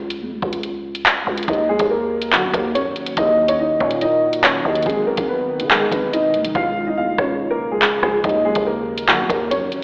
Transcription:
Already playing: 808-style bass C#2
0.10 closed hi-hat
0.21 808-style bass F2
0.32 808-style bass C#2
0.42 808-style bass C#2, kick
0.53 closed hi-hat
0.63 closed hi-hat
0.95 closed hi-hat
1.06 clap
1.27 808-style bass C#2
1.38 closed hi-hat
1.43 closed hi-hat
1.48 808-style bass D#2, ambient pad D#3 F#3 A#3 F#4, grand piano D#4 D#5, kick, closed hi-hat
1.53 closed hi-hat
1.69 grand piano G#3 G#4
1.79 808-style bass D#2, kick, closed hi-hat
1.91 grand piano A#3 A#4
2.22 closed hi-hat
2.32 808-style bass D#3, grand piano F#3 F#4, clap
2.43 808-style bass D#2
2.53 808-style bass D#2, grand piano A#3 A#4, kick, closed hi-hat
2.75 808-style bass F#2, grand piano C#4 C#5, closed hi-hat
2.96 closed hi-hat
3.06 closed hi-hat
3.17 808-style bass D#2, grand piano D#4 D#5, kick, closed hi-hat
3.48 grand piano C#4 C#5, closed hi-hat
3.60 grand piano D#4 D#5
3.80 808-style bass A#2, grand piano C#4 C#5, kick
3.91 closed hi-hat
4.01 grand piano D#4 D#5, closed hi-hat
4.33 closed hi-hat
4.44 grand piano C#4 C#5, clap
4.65 808-style bass D#2, grand piano D#4 D#5
4.75 closed hi-hat
4.83 808-style bass G#1, ambient pad B2 G#3 D#4, grand piano G#4, kick, closed hi-hat
4.87 grand piano G#3, closed hi-hat
5.07 grand piano A#3 A#4
5.17 808-style bass G#1, kick, closed hi-hat
5.28 grand piano B3 B4
5.60 808-style bass D#3, closed hi-hat
5.70 grand piano G#3 G#4, clap
5.91 808-style bass G#1, grand piano B3 B4, kick, closed hi-hat
6.13 grand piano D#4 D#5, closed hi-hat
6.34 808-style bass D#2, closed hi-hat
6.45 808-style bass G#1, closed hi-hat
6.55 808-style bass C#2, ambient pad C#3 F3 F4, grand piano F4 F5, kick
6.87 grand piano D#4 D#5
6.97 808-style bass F2, grand piano F4 F5
7.08 808-style bass C#2
7.18 808-style bass C#2, grand piano C#4 C#5, kick, cross-stick
7.51 grand piano A#3 A#4
7.71 grand piano G#3 G#4
7.82 clap
8.03 808-style bass C#2, grand piano G#3 G#4, cross-stick
8.24 808-style bass D#2, ambient pad D#3 F#3 A#3 F#4, grand piano D#4 D#5, kick, closed hi-hat
8.29 closed hi-hat
8.45 grand piano G#3 G#4
8.55 808-style bass D#2, kick, closed hi-hat
8.67 grand piano A#3 A#4
8.98 closed hi-hat
9.08 808-style bass D#3, grand piano F#3 F#4, clap
9.19 808-style bass D#2
9.29 808-style bass D#2, grand piano A#3 A#4, kick, closed hi-hat
9.51 808-style bass F#2, grand piano C#4 C#5, closed hi-hat
9.72 closed hi-hat

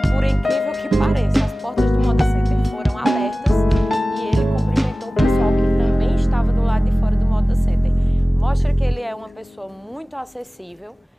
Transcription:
Already playing: grand piano G3 G#3 D#4 D#5 F5
0.04 analog synth bass G1, kick, closed hi-hat
0.29 closed hi-hat
0.45 grand piano D#5, muted nylon-string guitar stroke
0.50 closed hi-hat
0.74 closed hi-hat
0.91 analog synth bass G1, nylon-string guitar G#3 D#4 G4 C5, closed hi-hat
1.16 closed hi-hat
1.34 snare, clap, closed hi-hat
1.59 closed hi-hat
1.77 analog synth bass G#1, grand piano A#3 B3 F#4, closed hi-hat
2.03 closed hi-hat
2.19 grand piano F#5, kick, closed hi-hat
2.45 closed hi-hat
2.65 closed hi-hat
2.85 kick, closed hi-hat
3.05 nylon-string guitar B3 F#4 A#4 D#5, grand piano G#5, snare, clap, closed hi-hat
3.33 closed hi-hat
3.46 analog synth bass F#1, grand piano G#3 A3, kick, closed hi-hat
3.50 grand piano E4
3.71 kick, snare, closed hi-hat
3.91 grand piano A5, muted nylon-string guitar stroke, closed hi-hat
4.16 closed hi-hat
4.33 analog synth bass G#1, nylon-string guitar A3 E4 G#4, kick, closed hi-hat
4.37 nylon-string guitar C#5
4.58 closed hi-hat
4.76 snare, clap, closed hi-hat
5.01 closed hi-hat
5.16 analog synth bass F1, grand piano G#3 C4, nylon-string guitar G#3, kick, ride
5.21 nylon-string guitar D#4 G4 C5, grand piano D#4 G4

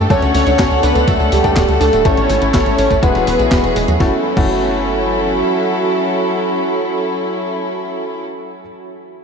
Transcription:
Already playing: analog polysynth A4
0.10 analog synth bass D2, string section D3 A4 F#5, grand piano D3 A3 F#4 A4, synth arpeggio sound F#3, analog polysynth C#4 C#5, kick, closed hi-hat, tambourine
0.22 analog synth bass D2, closed hi-hat, tambourine
0.34 analog synth bass D2, synth arpeggio sound A3, analog polysynth C#4 C#5, open hi-hat, tambourine
0.47 analog synth bass D2, synth arpeggio sound D4, closed hi-hat, tambourine
0.59 analog synth bass D2, synth arpeggio sound F#4, kick, snare, clap, closed hi-hat, tambourine
0.71 analog synth bass D2, tambourine
0.83 analog synth bass D2, analog polysynth B3 B4, synth arpeggio sound D4, open hi-hat, tambourine
0.95 analog synth bass D2, synth arpeggio sound A3, closed hi-hat, tambourine
1.08 analog synth bass D2, synth arpeggio sound F#3, analog polysynth A3 A4, kick, closed hi-hat, tambourine
1.20 analog synth bass D2, tambourine
1.32 analog synth bass D2, analog polysynth G3 G4, synth arpeggio sound A3, open hi-hat, tambourine
1.44 analog synth bass D2, grand piano A3 D4 A4 F#5, synth arpeggio sound D4, kick, closed hi-hat, tambourine
1.56 analog synth bass D1, synth arpeggio sound F#4, kick, snare, clap, closed hi-hat, tambourine
1.69 analog synth bass D2, closed hi-hat, tambourine
1.81 analog synth bass D2, analog polysynth A3 A4, synth arpeggio sound D4, open hi-hat, tambourine
1.93 analog synth bass D1, synth arpeggio sound A3, closed hi-hat, tambourine
2.05 analog synth bass A1, synth arpeggio sound E3, grand piano A3 C#4 E4 A4, string section C#4 E4, analog polysynth C#4 C#5, kick, closed hi-hat, tambourine
2.17 analog synth bass A1, closed hi-hat, tambourine
2.30 analog synth bass A1, synth arpeggio sound A3, open hi-hat, tambourine
2.42 analog synth bass A1, synth arpeggio sound C#4, closed hi-hat, tambourine
2.54 analog synth bass A1, analog polysynth C#4 C#5, synth arpeggio sound E4, kick, snare, clap, closed hi-hat, tambourine
2.66 analog synth bass A1, closed hi-hat, tambourine
2.78 analog synth bass A1, synth arpeggio sound C#4, open hi-hat, tambourine
2.91 analog synth bass A1, synth arpeggio sound A3, kick, closed hi-hat, tambourine
3.03 analog synth bass E1, synth arpeggio sound E3, string section E3 E4 F#4 G#4, grand piano G#3 B3 E4 F#4, analog polysynth B3 B4, kick, closed hi-hat, tambourine
3.15 analog synth bass E1, snare, closed hi-hat, tambourine
3.27 analog synth bass E1, synth arpeggio sound F#3, open hi-hat, tambourine
3.39 analog synth bass B1, synth arpeggio sound G#3, closed hi-hat, tambourine
3.52 analog synth bass E1, synth arpeggio sound B3, kick, snare, clap, closed hi-hat, tambourine
3.64 analog synth bass E1, closed hi-hat, tambourine
3.76 analog synth bass E1, synth arpeggio sound G#3, open hi-hat, tambourine
3.88 analog synth bass E2, synth arpeggio sound F#3, closed hi-hat, tambourine
4.00 analog synth bass F#1, synth arpeggio sound E3, string section F#3 C#4 E4 A4, grand piano A3 C#4 E4 F#4, analog polysynth F#4, kick, snare
4.37 analog synth bass F#1, synth arpeggio sound E3, grand piano A3 C#4 E4 F#4, analog polysynth F#4, kick, crash

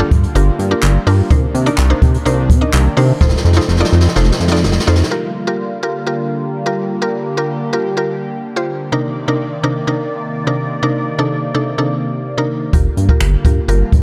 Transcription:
Already playing: analog synth pad D3 G3 A#3 F4
0.00 synth pluck D4 F4 G4 A4
0.11 analog synth bass G2, kick, closed hi-hat
0.23 closed hi-hat
0.35 analog synth bass G1, synth pluck D4 F4 G4 A#4, closed hi-hat
0.59 analog synth bass G2, closed hi-hat
0.71 synth pluck D4 F4 G4 A#4
0.83 analog synth bass G1, clap, closed hi-hat
1.07 analog synth bass G2, synth pluck D4 F4 G4 A#4, open hi-hat
1.30 analog synth bass C2, analog synth pad C3 D#3 D4, synth pluck D4 D#4 A#4 C5, kick, closed hi-hat
1.54 analog synth bass C3, closed hi-hat
1.66 synth pluck D4 D#4 A#4 D5, closed hi-hat
1.78 analog synth bass C2, clap, closed hi-hat
1.90 synth pluck D4 D#4 A#4 C5
2.02 analog synth bass C3, kick, closed hi-hat
2.14 closed hi-hat
2.25 analog synth bass C2, synth pluck D4 D#4 A#4 C5, closed hi-hat
2.50 analog synth bass C3, kick, closed hi-hat
2.61 synth pluck D4 D#4 A#4 D#5
2.73 analog synth bass C2, clap, closed hi-hat
2.97 analog synth bass C3, synth pluck D4 D#4 A#4 C5, open hi-hat
3.21 analog synth bass F1, analog synth pad F3 A3 D#4, synth pluck D#4 F4 A4 C5, kick, snare
3.29 snare
3.37 snare
3.45 analog synth bass F2, snare
3.53 synth pluck D#4 F4 A4, snare
3.57 synth pluck C5, snare
3.69 analog synth bass F1, snare
3.77 synth pluck D#4 F4 A4 D5, snare
3.85 snare
3.93 analog synth bass F2, snare
4.00 snare
4.08 snare
4.16 analog synth bass F1, synth pluck D#4 F4 A4 C5, snare
4.24 snare
4.32 snare
4.40 analog synth bass F2, snare
4.48 synth pluck D#4 F4 A4, snare
4.52 synth pluck D5, snare
4.64 analog synth bass F1, snare
4.72 snare
4.80 snare
4.87 analog synth bass F2, synth pluck D#4 F4 A4 C5, snare
4.96 snare
5.03 snare
5.11 analog synth pad D3 G3 A#3 F4, synth pluck F4 G4 A#4
5.47 synth pluck F4 G4 A#4
5.83 synth pluck F4 G4 A#4
6.07 synth pluck F4 G4 A#4
6.66 synth pluck F4 G4 A#4
7.02 synth pluck F4 G4 A#4, analog synth pad G4
7.37 synth pluck F4 G4 A#4
7.73 synth pluck F4 G4 A#4
7.97 synth pluck F4 G4 A#4
8.56 synth pluck F4 G4 C5
8.92 synth pluck C3 D4 D#4 A#4, analog synth pad C3 D#3 A#3 D5
9.28 synth pluck C3 D4 D#4 A#4
9.63 synth pluck C3 D4 D#4 A#4
9.87 synth pluck C3 D4 D#4 A#4
10.47 synth pluck C3 D4 D#4 A#4
10.83 synth pluck C3 D4 D#4 A#4
11.18 synth pluck C3 D4 D#4 A4
11.54 synth pluck C3 D4 D#4 A4
11.78 synth pluck C3 D4 D#4 A4
12.38 synth pluck C3 D4 D#4 A#4
12.73 analog synth bass G1, analog synth pad D3 G3 F4, synth pluck F4 G4 A#4, kick, closed hi-hat
12.97 analog synth bass G2, closed hi-hat
13.09 synth pluck F4 G4 A#4, kick
13.21 analog synth bass G1, finger snap, closed hi-hat
13.45 analog synth bass G2, synth pluck F4 G4 A#4, kick, closed hi-hat
13.68 analog synth bass G1, synth pluck F4 G4 A#4, closed hi-hat
13.92 analog synth bass G2, kick, closed hi-hat

